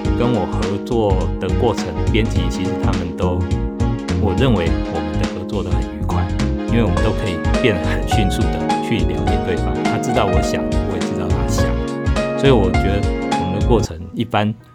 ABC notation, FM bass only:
X:1
M:4/4
L:1/16
Q:"Swing 16ths" 1/4=104
K:Gblyd
V:1 name="FM bass" clef=bass
G,,, z2 A,,, z2 B,,, B,,, G,,, z G,, z2 G,,, B,,, A,,, | B,,, z B,, B,, z2 F,,2 B,,, z B,, z F,,2 B,,, z | F,,, z2 A,,, z2 B,,, B,,, z F,,, F,, F,,, C,, z G,,, F,,, | G,,,2 z A,,, z2 G,,,2 B,,,2 z4 G,,, F,,, |
G,,, z B,,, z3 D,, D,, z G,,, G,,, z3 B,,, A,,, | B,,,2 z D,, z2 B,,,2 D,,2 z4 A,,, A,,, |]